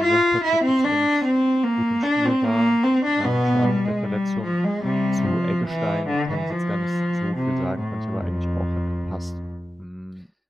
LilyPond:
\new Staff \with { instrumentName = "Cello" } { \clef bass \time 4/4 \key f \major \tempo 4 = 74 f'8 e'16 c'16 d'8 c'8 bes8 d'16 c'16 bes8 c'16 d'16 | <b, b>8 g16 aes16 g8 f16 aes16 <c g>8 f8 e8 d16 e16 | f4 c8 a,8 f,4. r8 | }